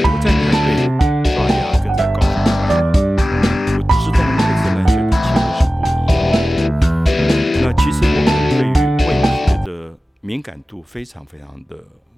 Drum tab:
CC |x-------|--------|--------|--------|
HH |-xxxxxxx|xxxxxxxx|xxxxxxxx|xxxxxxxx|
SD |--o---o-|--o---o-|--oo--o-|--o---o-|
BD |oo--oo-o|-o--oo--|oo--oo-o|-o--oo--|

CC |--------|
HH |xxxxxxxx|
SD |--o---o-|
BD |oo--oo-o|